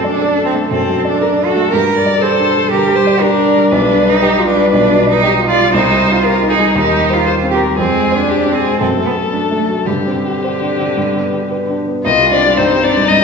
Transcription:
0.00 0.68 F#2 soft
0.00 0.14 A3 soft
0.00 0.69 A4 soft
0.04 0.45 D4 medium
0.04 0.31 D5 soft
0.21 0.48 A4 soft
0.37 0.64 D4 soft
0.45 0.53 C4 medium
0.54 0.81 A3 soft
0.71 1.69 F#2 soft
0.71 1.07 C4 medium
0.71 1.20 A4 medium
0.88 1.15 F#3 soft
1.05 1.47 D4 medium
1.05 1.31 D5 soft
1.21 1.48 A4 soft
1.21 1.29 A#4 soft
1.38 1.65 D4 soft
1.46 1.71 F#4 medium
1.46 1.74 A4 soft
1.56 1.72 A3 soft
1.71 2.69 G2 soft
1.71 1.96 G4 soft
1.71 2.20 A#4 medium
1.89 2.15 G3 soft
1.96 2.23 D5 medium
2.06 2.32 D5 soft
2.21 2.49 G4 soft
2.21 2.70 A4 medium
2.21 2.71 C5 medium
2.39 2.65 D4 soft
2.56 2.82 G3 soft
2.71 2.99 D3 soft
2.71 3.22 G4 medium
2.71 2.97 A#4 medium
2.89 3.15 G3 soft
2.96 3.22 C5 medium
3.07 3.32 D5 soft
3.21 3.70 D4 medium
3.21 3.48 G4 soft
3.21 3.73 A#4 medium
3.39 3.65 D4 soft
3.56 3.72 G3 soft
3.71 4.70 B1 medium
3.71 4.11 D4 medium
3.71 4.23 B4 medium
3.89 4.16 G3 soft
4.06 4.47 D#4 medium
4.06 4.32 D5 soft
4.22 4.47 G4 medium
4.22 4.49 G4 soft
4.39 4.66 F4 soft
4.47 4.71 D4 medium
4.47 5.22 B4 medium
4.56 4.83 G3 soft
4.72 5.71 B1 soft
4.72 5.10 D4 medium
4.90 5.17 B2 soft
5.07 5.47 D#4 medium
5.07 5.34 D5 soft
5.23 5.50 G4 soft
5.23 5.32 G4 medium
5.40 5.67 F4 soft
5.48 5.73 F4 medium
5.48 5.74 D5 medium
5.57 5.74 G3 soft
5.73 6.72 C2 medium
5.73 6.14 D#4 medium
5.73 6.26 C5 medium
5.90 6.17 G3 soft
6.09 6.49 F4 medium
6.09 6.35 C5 soft
6.25 6.51 G4 soft
6.25 6.52 A#4 medium
6.42 6.68 D#4 soft
6.50 6.74 D#4 medium
6.50 6.77 G#4 soft
6.59 6.75 G3 soft
6.75 7.75 D#2 medium
6.75 7.15 D#4 medium
6.75 7.26 G4 medium
6.93 7.20 G3 soft
7.10 7.50 F4 medium
7.10 7.37 C5 soft
7.26 7.54 G4 soft
7.26 7.34 C5 medium
7.43 7.71 C4 soft
7.51 7.59 G4 medium
7.51 7.77 A#4 medium
7.62 7.78 G3 soft
7.77 8.78 F2 soft
7.77 8.16 C4 medium
7.77 8.31 G#4 medium
7.95 8.22 G#3 soft
8.12 8.54 D4 medium
8.12 8.39 C5 soft
8.29 8.56 G4 soft
8.29 8.56 G#4 soft
8.46 8.73 C4 soft
8.52 8.79 C4 medium
8.52 8.80 G#4 soft
8.63 8.80 G#3 soft
8.80 9.83 F#2 soft
8.80 8.88 C4 medium
8.80 9.88 A4 medium
8.97 9.25 A3 soft
9.06 9.14 B3 medium
9.15 9.43 A4 soft
9.32 9.40 A3 soft
9.32 9.61 D4 soft
9.51 9.79 A3 soft
9.57 9.65 A3 medium
9.69 9.87 F#3 soft
9.86 10.93 G2 soft
9.86 9.94 D3 soft
9.86 11.77 G4 soft
9.93 10.02 C3 soft
10.01 11.77 D3 medium
10.06 10.35 C4 soft
10.25 10.54 G4 soft
10.44 10.72 C5 soft
10.61 10.90 D4 soft
10.80 10.97 C4 soft
10.97 12.02 G2 soft
11.15 11.43 B3 soft
11.33 11.62 G4 soft
11.51 11.80 B4 soft
11.70 11.98 D4 soft
11.88 12.05 B3 soft
12.04 13.06 C2 soft
12.04 12.12 D#4 medium
12.04 12.59 F4 medium
12.04 12.30 D#5 medium
12.19 12.39 G4 soft
12.31 12.52 C4 soft
12.31 12.59 D4 medium
12.31 12.58 D5 medium
12.45 12.65 G3 soft
12.57 12.78 G2 soft
12.57 12.83 C4 medium
12.57 13.24 D#4 medium
12.57 12.85 C5 medium
12.72 12.91 G4 soft
12.84 13.04 C4 soft
12.84 13.08 D4 medium
12.84 13.10 D5 medium
12.97 13.16 G3 soft
13.08 13.24 G2 soft
13.08 13.17 D#4 medium
13.08 13.24 D#5 medium

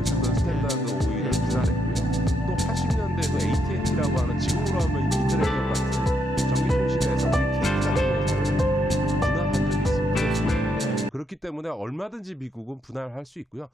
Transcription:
0.00 2.54 C3 medium
0.00 2.55 D4 medium
0.00 11.09 A5 medium
0.05 0.64 A1 medium
0.05 2.56 G3 medium
0.05 2.56 B3 medium
0.05 shaker medium
0.24 shaker soft
0.37 kick loud
0.37 shaker soft
0.70 shaker medium
0.87 shaker soft
1.00 kick loud
1.00 shaker soft
1.32 1.90 A1 medium
1.32 shaker medium
1.50 shaker soft
1.64 kick medium
1.64 shaker soft
1.95 2.54 A1 medium
1.95 shaker medium
2.13 shaker soft
2.27 kick medium
2.27 shaker soft
2.58 3.80 F1 medium
2.58 5.40 D3 medium
2.58 5.40 G3 medium
2.58 5.40 A3 medium
2.58 5.40 F4 medium
2.58 shaker medium
2.76 shaker soft
2.90 kick loud
2.90 shaker soft
3.22 shaker medium
3.40 shaker soft
3.53 kick loud
3.53 shaker soft
3.85 4.43 F1 medium
3.85 shaker medium
4.03 shaker soft
4.16 kick medium
4.16 shaker soft
4.48 5.11 F1 medium
4.48 shaker medium
4.66 shaker soft
4.80 kick loud
4.80 shaker soft
5.11 6.33 C2 medium
5.11 5.44 G4 medium
5.11 shaker medium
5.29 shaker soft
5.40 7.59 C3 medium
5.40 11.09 C3 medium
5.40 7.61 E3 medium
5.40 7.60 C4 medium
5.40 11.09 D4 medium
5.40 7.61 E4 medium
5.40 6.08 A4 medium
5.40 7.61 B4 medium
5.40 kick medium
5.40 shaker soft
5.45 7.61 B4 medium
5.45 7.62 D5 medium
5.75 shaker medium
5.92 shaker soft
6.06 6.65 B4 medium
6.06 kick medium
6.06 shaker soft
6.37 6.96 C2 medium
6.37 shaker medium
6.56 shaker soft
6.69 7.22 B4 loud
6.69 kick medium
6.69 shaker soft
7.00 7.59 C2 medium
7.00 shaker medium
7.19 shaker soft
7.25 7.32 E5 medium
7.32 7.98 D5 medium
7.32 kick medium
7.32 shaker soft
7.62 8.85 G1 medium
7.62 10.14 F3 medium
7.62 7.91 G3 medium
7.62 11.09 G3 medium
7.62 7.92 D4 medium
7.62 7.92 F4 medium
7.62 7.92 A4 medium
7.62 7.93 C5 medium
7.62 shaker medium
7.82 shaker soft
7.92 10.11 G3 medium
7.92 10.12 D4 medium
7.92 10.13 F4 medium
7.92 8.58 C5 loud
7.92 kick medium
7.96 10.14 A4 medium
7.96 10.15 C5 medium
7.96 shaker soft
8.28 shaker medium
8.45 shaker soft
8.59 9.24 C5 medium
8.59 kick medium
8.59 shaker soft
8.90 9.49 G1 medium
8.90 shaker medium
9.08 shaker soft
9.22 9.87 D5 loud
9.22 kick medium
9.22 shaker soft
9.53 10.16 G1 medium
9.53 shaker medium
9.71 shaker soft
9.85 10.31 B4 medium
9.85 kick medium
9.85 shaker soft
10.15 10.75 A1 medium
10.15 10.43 A3 medium
10.15 10.44 E4 medium
10.15 10.45 G4 medium
10.15 10.45 B4 medium
10.15 10.46 D5 medium
10.15 shaker medium
10.35 shaker soft
10.44 11.09 A3 medium
10.44 11.09 E4 medium
10.48 11.09 B4 medium
10.48 11.09 C5 medium
10.48 11.09 D5 medium
10.48 kick medium
10.48 shaker soft
10.80 shaker medium
10.98 shaker soft

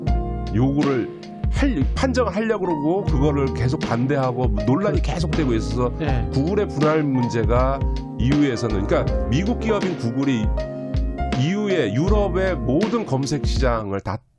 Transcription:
0.00 2.97 D#3 medium
0.00 3.04 G#3 medium
0.00 3.03 F4 medium
0.00 0.12 D#5 loud
0.06 0.71 A#1 loud
0.06 6.03 F3 medium
0.06 3.03 G#3 medium
0.06 5.28 A#3 medium
0.06 2.28 F5 medium
0.06 kick loud
0.06 closed hi-hat medium
0.11 3.01 A#3 medium
0.15 3.07 F4 medium
0.47 closed hi-hat medium
0.81 snare loud
0.81 closed hi-hat medium
1.23 closed hi-hat medium
1.44 kick loud
1.56 kick medium
1.56 closed hi-hat medium
1.81 kick loud
1.81 snare soft
1.96 2.27 D#2 medium
1.96 closed hi-hat medium
2.65 2.70 A5 medium
2.70 4.54 A#5 loud
2.98 5.24 D#3 medium
3.03 5.26 A#3 medium
3.07 3.71 D#2 loud
3.07 5.28 D3 medium
3.07 5.30 G4 medium
3.07 kick loud
3.07 closed hi-hat medium
3.11 5.30 G4 medium
3.47 closed hi-hat medium
3.81 snare loud
3.81 closed hi-hat medium
4.23 closed hi-hat medium
4.44 kick medium
4.58 6.12 D#5 medium
4.58 closed hi-hat medium
4.94 kick loud
4.94 closed hi-hat medium
5.20 5.31 D2 medium
5.29 6.06 D#3 medium
5.29 6.07 B3 medium
5.29 snare loud
5.33 5.97 A1 loud
5.33 6.07 B3 medium
5.33 6.07 C#4 medium
5.33 6.08 C#4 medium
5.33 6.07 G#4 medium
5.33 6.09 G#4 medium
5.33 closed hi-hat medium
5.71 closed hi-hat medium
6.01 9.00 D3 medium
6.05 6.71 D#2 loud
6.05 9.05 D3 medium
6.05 8.27 A#3 medium
6.05 9.05 A#3 medium
6.05 9.05 C4 medium
6.05 9.05 G4 medium
6.05 7.18 G5 medium
6.05 kick loud
6.05 closed hi-hat medium
6.09 8.29 C4 medium
6.14 8.30 G4 medium
6.47 closed hi-hat medium
6.81 snare loud
6.81 closed hi-hat medium
7.15 7.20 A5 medium
7.21 8.66 A#5 medium
7.21 closed hi-hat medium
7.44 kick medium
7.56 kick medium
7.56 closed hi-hat medium
7.81 kick loud
7.96 closed hi-hat medium
8.20 8.31 C2 medium
8.31 8.54 G4 medium
8.31 8.54 D#5 medium
8.31 snare loud
8.31 closed hi-hat medium
8.56 8.70 F4 medium
8.56 8.69 D5 medium
8.70 9.02 A#1 loud
8.70 8.93 D4 medium
8.70 8.93 A#4 medium
8.70 closed hi-hat medium
8.93 9.29 A#3 medium
8.93 9.29 G4 medium
9.01 12.00 C#3 medium
9.05 9.71 C#2 loud
9.05 12.04 C#3 medium
9.05 12.02 G#3 medium
9.05 12.04 G#3 medium
9.05 12.04 C4 medium
9.05 13.81 F4 medium
9.05 9.62 C5 medium
9.05 kick loud
9.05 closed hi-hat medium
9.09 12.04 C4 medium
9.13 12.06 F4 medium
9.46 closed hi-hat medium
9.60 9.69 A4 medium
9.69 10.60 A#4 medium
9.81 snare loud
9.81 closed hi-hat medium
10.23 closed hi-hat medium
10.43 kick medium
10.57 11.20 D#5 loud
10.57 closed hi-hat medium
10.94 kick loud
10.94 closed hi-hat medium
11.18 11.31 C2 medium
11.18 11.71 F5 loud
11.32 snare loud
11.32 closed hi-hat medium
11.70 13.81 D#5 medium
11.70 closed hi-hat medium
12.02 13.81 D#3 medium
12.06 12.71 A#1 loud
12.06 13.81 D#3 medium
12.06 13.81 G#3 medium
12.06 13.81 A#3 medium
12.06 kick loud
12.06 closed hi-hat medium
12.10 13.81 A#3 medium
12.15 13.81 F4 medium
12.47 closed hi-hat medium
12.81 snare loud
12.81 closed hi-hat medium
13.23 closed hi-hat medium
13.44 kick medium
13.56 kick medium
13.56 closed hi-hat medium

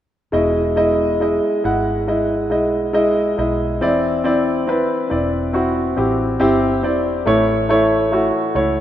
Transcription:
0.32 1.39 E1 medium
0.32 1.61 B2 soft
0.32 0.74 G#3 medium
0.32 0.75 E4 medium
0.32 0.75 D#5 medium
0.76 1.18 G#3 medium
0.76 1.19 E4 medium
0.76 1.19 D#5 medium
1.20 1.62 G#3 medium
1.20 1.63 E4 soft
1.20 1.63 D#5 medium
1.64 2.51 G#1 medium
1.64 2.06 G#3 medium
1.64 2.06 E4 medium
1.64 2.06 F#5 medium
2.07 2.48 G#3 medium
2.07 2.49 E4 medium
2.07 2.50 D#5 medium
2.50 3.34 B1 medium
2.50 2.92 G#3 medium
2.50 2.92 E4 soft
2.50 2.93 D#5 medium
2.93 3.35 G#3 medium
2.93 3.36 E4 medium
2.93 3.36 D#5 medium
3.38 3.82 B1 medium
3.38 3.79 G#3 medium
3.38 3.80 E4 medium
3.38 3.80 D#5 medium
3.81 4.86 E1 medium
3.81 5.08 E3 soft
3.81 4.23 C4 medium
3.81 4.23 E4 medium
3.81 4.23 D5 medium
4.24 4.66 C4 medium
4.24 4.66 E4 medium
4.24 4.66 D5 medium
4.67 5.08 C4 medium
4.67 5.09 E4 medium
4.67 5.10 B4 medium
5.09 5.94 E1 medium
5.09 5.52 C4 medium
5.09 5.52 E4 medium
5.09 5.52 D5 medium
5.53 5.95 C4 medium
5.53 5.95 E4 medium
5.53 5.96 F#4 medium
5.96 6.38 A1 medium
5.96 6.38 C4 medium
5.96 6.38 E4 medium
5.96 6.39 G4 medium
6.40 6.84 G1 medium
6.40 6.81 C4 medium
6.40 6.81 E4 medium
6.40 6.82 G4 medium
6.83 7.24 E1 medium
6.83 7.24 C4 medium
6.83 7.25 E4 medium
6.83 7.25 D5 medium
7.26 8.30 A1 medium
7.26 8.51 A2 medium
7.26 8.51 E3 soft
7.26 7.67 A3 medium
7.26 7.67 E4 medium
7.26 7.68 C#5 medium
7.69 8.10 A3 medium
7.69 8.10 E4 medium
7.69 8.11 C#5 medium
8.12 8.53 A3 medium
8.12 8.53 E4 medium
8.12 8.53 F#4 medium
8.54 8.80 C#2 medium
8.54 8.80 A3 medium
8.54 8.80 E4 medium
8.54 8.80 C#5 medium

